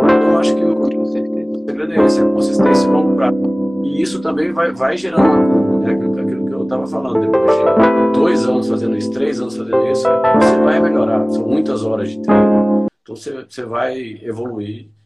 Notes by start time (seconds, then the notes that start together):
Already playing: G4
0.02 A3 D4 E4
0.07 F#4 C5
1.96 G#3 C#4 D#4 F4 C5
2.59 G3 C4 D4
2.64 E4 B4
5.17 G3 C4 D4
5.23 E4 A4
7.15 E4 A4
7.34 G4 C5
7.48 A4 D5
7.67 B4 E5
7.77 A3 C4 E4
7.82 G4 B4
9.73 G4 C5
10.05 B4 E5
10.24 E5 A5
10.34 A3 D4 E4
10.39 F4 C5
10.46 F#4
12.28 G#3 C#4 D#4 F4 G#4 C5